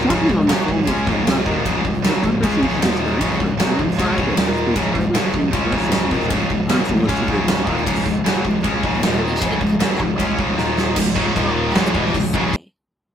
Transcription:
0.10 C#1 C#2 G#2 C#3, kick, ride bell
0.29 C#1 C#2 G#2, kick
0.47 F#1 F#2 C#3 F#3, snare, ride bell
0.68 C#1 C#2 G#2, kick
0.87 C#2 C#3 G#3 C#4, kick, ride bell
1.07 C#1 C#2 G#2 C#3, kick
1.27 snare, ride bell
1.46 D#1 D#2 A#2 D#3, kick
1.65 C#1 C#2 G#2 C#3, kick, ride bell
1.84 C#1 C#2 G#2, kick
2.04 F#1 F#2 C#3 F#3, snare, ride bell
2.24 C#1 C#2 G#2, kick
2.43 C#2 C#3 G#3 C#4, kick, ride bell
2.62 C#1 C#2 G#2 C#3, kick
2.80 D#1 D#2 A#2 D#3, snare, ride bell
3.21 C#1 C#2 G#2 C#3, kick, ride bell
3.39 C#1 C#2 G#2, kick
3.59 F#1 F#2 C#3 F#3, snare, ride bell
3.78 C#1 C#2 G#2, kick
3.98 C#2 C#3 G#3 C#4, kick, ride bell
4.17 C#1 C#2 G#2 C#3, kick
4.36 D#1 D#2 A#2 D#3, snare, ride bell
4.75 C#1 C#2 G#2 C#3, kick, ride bell
4.95 C#1 C#2 G#2, kick
5.13 F#1 F#2 C#3 F#3, snare, ride bell
5.33 C#1 C#2 G#2, kick
5.53 C#2 C#3 G#3 C#4, kick, ride bell
5.72 C#1 C#2 G#2 C#3, kick
5.92 snare, ride bell
6.11 D#1 D#2 A#2 D#3, kick
6.30 C#1 C#2 G#2 C#3, kick, ride bell
6.50 C#1 C#2 G#2, kick
6.69 F#1 F#2 C#3 F#3, snare, ride bell
6.88 C#1 C#2 G#2, kick
7.07 C#2 C#3 G#3 C#4, kick, ride bell
7.27 C#1 C#2 G#2 C#3, kick
7.48 snare, ride bell
7.66 D#1 D#2 A#2 D#3, kick
7.85 C#1 C#2 G#2 C#3, kick, ride bell
8.05 C#1 C#2 G#2, kick
8.24 F#1 F#2 C#3 F#3, snare, ride bell
8.45 C#1 C#2 G#2, kick
8.64 C#2 C#3 G#3 C#4, kick, ride bell
8.83 C#1 C#2 G#2 C#3, kick
9.03 D#1 D#2 A#2 D#3, snare, ride bell
9.40 C#1 C#2 G#2 C#3, kick, ride bell
9.61 C#1 C#2 G#2, kick
9.80 F#1 F#2 C#3 F#3, snare, ride bell
9.99 C#1 C#2 G#2, kick
10.18 C#2 C#3 G#3 C#4, kick, ride bell
10.38 C#1 C#2 G#2 C#3, kick
10.58 D#1 D#2 A#2 D#3, snare
10.77 snare
10.96 C#1 C#2 G#2, kick, crash
11.15 C#1 C#2 G#2 C#3, kick
11.34 D#1 D#2 A#2 D#3, kick, crash
11.74 C#1 C#2 G#2 C#3, snare, crash
11.94 E1 E2 B2 E3, kick
12.13 C#1 C#2 G#2, kick, crash
12.33 C#1 C#2 G#2 C#3, kick
12.52 C#2 G#2

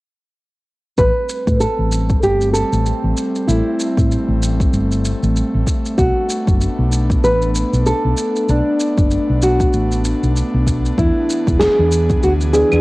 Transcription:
0.97 A1 G3 A3 C4 B4, kick, shaker
1.29 shaker
1.47 A2, kick, shaker
1.60 A4, shaker
1.78 A1
1.92 shaker
2.10 kick, shaker
2.23 G1 G4, shaker
2.41 shaker
2.53 A4, shaker
2.72 A1, shaker
2.86 shaker
3.04 A1
3.17 shaker
3.36 shaker
3.48 A1 E4, shaker
3.80 shaker
3.97 A2, kick, shaker
4.12 shaker
4.28 A1
4.43 shaker
4.60 kick, shaker
4.73 G1, shaker
4.92 shaker
5.05 shaker
5.23 A1, shaker
5.36 shaker
5.54 A1
5.67 kick, shaker
5.85 shaker
5.98 B1 B3 D4 F#4, kick, shaker
6.30 shaker
6.47 F#1, kick, shaker
6.61 shaker
6.78 B1
6.92 shaker
7.10 kick, shaker
7.24 A1 B4, shaker
7.42 shaker
7.55 shaker
7.73 B1, shaker
7.86 A4, shaker
8.04 B1
8.17 shaker
8.36 shaker
8.49 B1 D4, shaker
8.80 shaker
8.98 F#1, kick, shaker
9.11 shaker
9.29 B1
9.42 F#4, shaker
9.60 kick, shaker
9.73 A1, shaker
9.92 shaker
10.05 shaker
10.23 B1, shaker
10.36 shaker
10.54 B1
10.67 kick, shaker
10.85 shaker
10.98 E2 E3 E4 G#4, kick, shaker
11.30 shaker
11.47 E1, kick, shaker
11.59 G#4, snare, shaker
11.79 E2
11.92 shaker
12.10 kick, shaker
12.23 D2 F#4, shaker
12.41 shaker
12.53 E3 B3 D4 G#4, shaker
12.69 E2 E3 B3, claves, shaker
12.73 D4 G#4

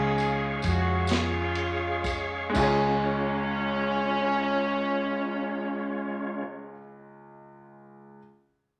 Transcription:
Already playing: C#2 C#3 G#3 C#4 F4 G#4 C#5 F5 C#6
0.18 ride bell, tambourine
0.62 F2, kick, ride bell, tambourine
0.68 F#4
1.07 G#3 C#4, snare, ride bell, tambourine
1.12 F4
1.55 ride bell
2.04 kick, ride bell, tambourine
2.50 G#3 C#4
2.54 C#2 G#3 C#4 F4 C#5, kick, crash, tambourine
2.60 G#4 C#5

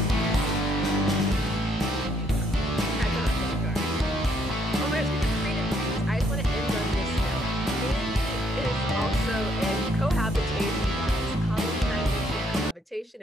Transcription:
0.09 A1 A2 E3 A3, kick
0.34 G1 G2 D3 G3, kick, open hi-hat
0.47 snare
0.83 snare
1.08 snare
1.20 snare
1.31 A1 A2 E3 A3, kick, open hi-hat
1.80 C2 C3 G3 C4, snare, open hi-hat
2.05 A1 A2 E3
2.29 A1 A2 E3, kick, open hi-hat
2.54 D2 D3 A3 D4, kick
2.78 A1 A2 E3 A3, snare, open hi-hat
3.02 E2 E3 B3 E4, kick
3.26 C2 C3 G3 C4, kick, open hi-hat
3.51 A1 A2 E3
3.75 E2 E3 B3 E4, snare, open hi-hat
4.00 D#2 D#3 A#3 D#4, kick
4.24 C2 C3 G3 C4, kick, open hi-hat
4.49 A1 A2 E3 A3
4.73 D2 D3 A3 D4, snare, open hi-hat
5.22 A1 A2 E3 A3, kick, open hi-hat
5.71 C2 C3 G3 C4, snare, open hi-hat
5.95 A1 A2 E3
6.20 A1 A2 E3, kick, open hi-hat
6.45 D2 D3 A3 D4, kick
6.69 A1 A2 E3 A3, snare, open hi-hat
6.93 E2 E3 B3 E4, kick
7.17 C2 C3 G3 C4, kick, open hi-hat
7.42 A1 A2 E3 A3
7.66 C2 C3 G3 C4, snare, open hi-hat
7.91 A2 A3 E4 A4, kick
8.15 A1 A2 E3 A3, kick, open hi-hat
8.64 C2 C3 G3 C4, high tom
8.89 G2 G3 D4 G4, mid tom
9.02 floor tom
9.13 A1 A2 E3 A3, kick, open hi-hat
9.62 C2 C3 G3 C4, snare, open hi-hat
9.86 A1 A2 E3
10.11 A1 A2 E3, kick, open hi-hat
10.35 D2 D3 A3 D4, kick
10.58 A1 A2 E3 A3, snare, open hi-hat
10.83 E2 E3 B3 E4, kick
11.07 C2 C3 G3 C4, kick, open hi-hat
11.32 A1 A2 E3
11.57 E2 E3 B3 E4, snare, open hi-hat
11.81 D#2 D#3 A#3 D#4, kick
12.06 C2 C3 G3 C4, kick, open hi-hat
12.29 A1 A2 E3 A3
12.54 D2 D3 A3 D4, snare, open hi-hat

